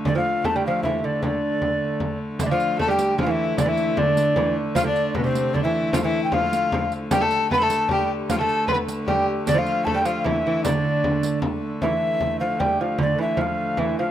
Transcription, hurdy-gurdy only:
X:1
M:3/4
L:1/8
Q:1/4=153
K:Dm
V:1 name="Hurdy-gurdy" clef=bass
[D,A,]6- | [D,A,]6 | [D,A,]6- | [D,A,]6- |
[D,A,]6- | [D,A,]6 | [D,A,]6- | [D,A,]6- |
[D,A,]6- | [D,A,]6 | [D,A,]6- | [D,A,]6 |]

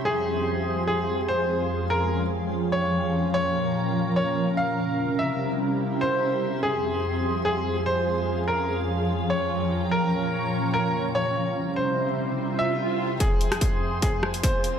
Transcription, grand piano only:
X:1
M:4/4
L:1/8
Q:"Swing 16ths" 1/4=146
K:Fm
V:1 name="Grand piano"
A4 A z c2- | c B z3 d3 | d4 d z f2- | f =e z3 c3 |
A4 A z c2- | c B z3 d3 | B4 B z d2- | d c z3 =e3 |
A4 A z c2 |]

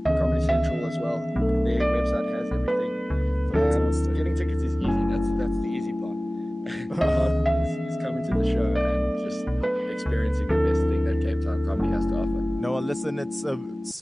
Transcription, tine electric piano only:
X:1
M:4/4
L:1/8
Q:"Swing 16ths" 1/4=69
K:Bdor
V:1 name="Tine electric piano"
[^D,E,B,CG]3 [F,A,B,=DA]4- [F,A,B,DA] | [=F,=CDEA]3 [^F,A,^CEg]4- [F,A,CEg] | [^D,E,B,CG]3 [F,A,B,=DA]4- [F,A,B,DA] | [=F,=CDEA]3 [^F,A,^CEg]4- [F,A,CEg] |]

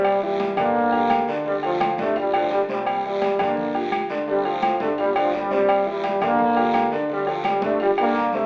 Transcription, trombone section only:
X:1
M:4/4
L:1/16
Q:1/4=170
K:Gdor
V:1 name="Trombone section" clef=bass
[B,,G,]2 [B,,G,]4 [D,B,]8 z2 | [C,G,]2 [A,,F,]4 [C,A,]2 [B,,G,]2 [A,,F,]2 [B,,G,]2 [B,,G,]2- | [B,,G,]2 [B,,G,]4 [D,B,]4- [D,B,] z4 z | [C,G,]2 [A,,F,]4 [C,A,]2 [B,,G,]2 [A,,F,]2 [B,,G,]2 [B,,G,]2- |
[B,,G,]2 [B,,G,]4 [D,B,]8 z2 | [C,G,]2 [A,,F,]2 [C,G,]2 [C,A,]2 [B,,G,]2 [D,B,]4 [C,A,]2 |]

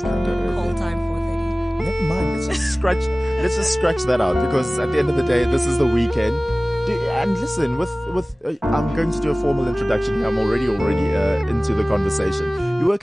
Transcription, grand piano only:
X:1
M:4/4
L:1/8
Q:"Swing" 1/4=56
K:F
V:1 name="Grand piano"
[G,A,Ce]4 [A,D]4 | [^F,^A,C^e]8 | [A,B,DF]4 [B,Dc]4 |]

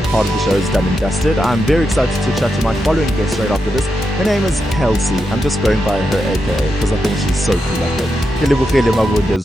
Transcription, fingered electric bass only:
X:1
M:4/4
L:1/8
Q:1/4=128
K:G
V:1 name="Fingered electric bass" clef=bass
G,,, G,,, G,,, D,, G,,, G,,, z G,,, | G,,, G,,, G,,, D,, G,,, G,,, G,,, G,,, | G,,, G,,, G,,, D,, G,,, G,,, G,,, G,,, | G,,, G,,, G,,, D,, G,,, G,,, G,,, G,,, |
E,,, E,,, E,,, B,,, E,,, E,,, E,,, E,,, |]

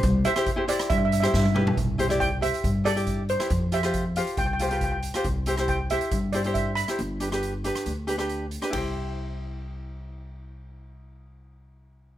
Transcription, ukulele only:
X:1
M:4/4
L:1/16
Q:1/4=138
K:C
V:1 name="Ukulele"
z2 [EGc] [EGc] z [EGc] [EGc]3 z2 [EGc]2 z [EGB]2 | z2 [EGc] [EGd]2 z [EGc]2 z2 [EGA] [EGd]2 z2 [EGB] | z2 [FGc] [FGc]2 z [FGc]2 z2 [FGc] [FGB]2 z2 [FGc] | z2 [EGc] [EGc]2 z [EGc]2 z2 [EGc] [EGc]2 z2 [EGc] |
z2 [DGB] [DGB]2 z [DGB]2 z2 [DGB] [DGB]2 z2 [DGB] | [EGc]16- | [EGc]16 |]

